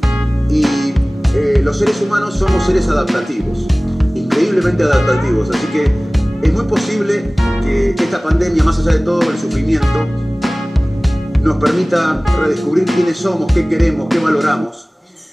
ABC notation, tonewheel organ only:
X:1
M:4/4
L:1/16
Q:"Swing 16ths" 1/4=98
K:Bbm
V:1 name="Tonewheel organ" clef=bass
[B,,F,A,D]8 [_C,F,A,D]6- [C,F,A,D] z | [B,,G,A,F]3 [B,,G,A,F]2 z [B,,G,A,F]2 [C,F,=A,E]6- [C,F,A,E] z | [B,,F,A,D]8 [_C,F,A,D]6- [C,F,A,D] z | [B,,G,A,F]3 [B,,G,A,F]2 z [B,,G,A,F]2 [C,F,=A,E]6- [C,F,A,E] z |
[B,,F,A,D]8 [_C,F,A,D]6- [C,F,A,D] z | [B,,G,A,F]3 [B,,G,A,F]2 z [B,,G,A,F]2 [C,F,=A,E]6- [C,F,A,E] z |]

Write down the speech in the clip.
y eh, los seres humanos somos seres adaptativos, increíblemente adaptativos, así que es muy posible que esta pandemia, más allá de todo el sufrimiento, nos permita redescubrir quiénes somos, qué queremos, qué valoramos.